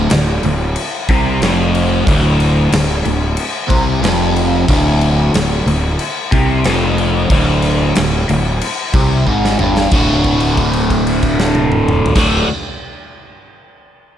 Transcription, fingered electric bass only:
0.11 0.42 D1 medium
0.44 0.74 D1 medium
1.09 1.40 C2 loud
1.42 2.03 F1 loud
2.07 2.69 D1 loud
2.72 3.03 D1 medium
3.06 3.36 D1 medium
3.71 4.01 C2 loud
4.03 4.65 F1 loud
4.69 5.30 D1 loud
5.34 5.65 D1 medium
5.66 5.97 D1 medium
6.33 6.63 C2 loud
6.66 7.27 F1 loud
7.31 7.92 D1 loud
7.97 8.27 D1 medium
8.29 8.60 D1 medium
8.94 9.25 C2 loud
9.27 9.58 G#1 loud
9.61 9.91 G1 medium
9.92 12.04 D1 medium
12.16 12.43 D1 medium

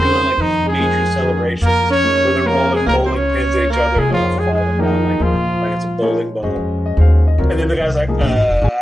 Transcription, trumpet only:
0.00 0.43 C5 loud
0.41 0.67 D#4 medium
0.68 1.46 G#4 medium
1.65 1.89 A#4 loud
1.92 2.48 C#5 loud
2.46 2.73 A#4 medium
2.75 2.86 G#4 medium
2.88 2.96 A#4 medium
3.05 3.17 C5 medium
3.16 3.70 C#5 medium
3.71 4.00 A#4 medium
3.99 4.11 G#4 medium
4.12 4.41 F4 loud
4.39 4.52 G#4 medium
4.54 4.83 G#4 medium
4.81 5.24 D#4 medium
5.23 6.17 F4 medium

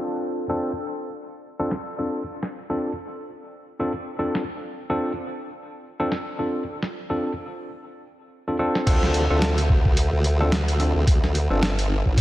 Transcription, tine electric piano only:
0.00 0.46 C4 medium
0.00 0.46 D4 medium
0.00 0.46 F4 medium
0.00 0.46 A4 medium
0.49 0.71 C4 medium
0.49 0.71 D4 medium
0.49 0.71 F4 medium
0.49 0.71 A4 loud
1.59 1.71 C4 medium
1.59 1.71 D4 medium
1.59 1.71 F4 medium
1.59 1.71 A4 loud
1.99 2.22 C4 medium
1.99 2.22 D4 medium
1.99 2.22 F4 medium
1.99 2.22 A4 medium
2.70 2.91 C4 medium
2.70 2.91 D4 medium
2.70 2.91 F4 medium
2.70 2.91 A4 medium
3.80 3.91 C4 medium
3.80 3.92 D4 medium
3.80 3.91 F4 medium
3.80 3.92 A4 medium
4.19 4.42 C4 medium
4.19 4.42 D4 medium
4.19 4.42 F4 medium
4.19 4.42 A4 medium
4.90 5.11 C4 medium
4.90 5.11 D4 medium
4.90 5.11 F4 medium
4.90 5.11 A4 loud
6.00 6.12 C4 medium
6.00 6.12 D4 medium
6.00 6.12 F4 medium
6.00 6.12 A4 loud
6.39 6.62 C4 medium
6.39 6.62 D4 medium
6.39 6.62 F4 medium
6.39 6.62 A4 medium
7.10 7.32 C4 medium
7.10 7.31 D4 medium
7.10 7.32 F4 medium
7.10 7.32 A4 medium
8.48 8.56 C4 medium
8.48 8.56 D4 medium
8.48 8.56 F4 medium
8.48 8.56 A4 medium
8.59 8.86 C4 medium
8.59 8.86 D4 medium
8.59 8.85 F4 medium
8.59 8.86 A4 medium
8.87 9.24 C4 loud
8.87 9.24 D4 medium
8.87 9.24 F4 medium
8.87 9.24 A4 loud
9.30 9.52 C4 medium
9.30 9.52 D4 medium
9.30 9.52 F4 medium
9.30 9.52 A4 loud
10.40 10.52 C4 medium
10.40 10.52 D4 medium
10.40 10.52 F4 medium
10.40 10.52 A4 loud
10.80 11.03 C4 medium
10.80 11.03 D4 medium
10.80 11.03 F4 medium
10.80 11.03 A4 medium
11.50 11.72 C4 medium
11.50 11.72 D4 medium
11.50 11.72 F4 medium
11.50 11.72 A4 loud

